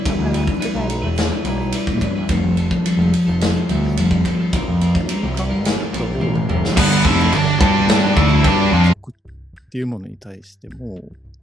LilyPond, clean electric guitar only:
\new Staff \with { instrumentName = "Clean electric guitar" } { \time 4/4 \key f \lydian \tempo 4 = 107 <g d' e' b'>8 <g d' e' b'>8 <g d' e' b'>16 <d' e' b'>8 <d' e' b'>8 <d' e' b'>16 <g d' e' b'>8 <g d' e' b'>8 <g d' e' b'>16 <d' e' b'>16 | <f g c' f' a'>8 <g c' f' a'>8 <f g c' f' a'>16 <c' f' a'>8 <c' f' a'>8 <c' f' a'>16 <g c' f' a'>8 <f g c' f' a'>8 <g c' f' a'>16 <c' f' a'>16 | <bes c' f' bes'>8 <bes c' f' bes'>8 <bes c' f' bes'>16 <c' f' bes'>8 <c' f' bes'>8 <c' f' bes'>16 <bes c' f' bes'>8 <bes c' f' bes'>8 <bes c' f' bes'>16 <c' f' bes'>16 | r1 | }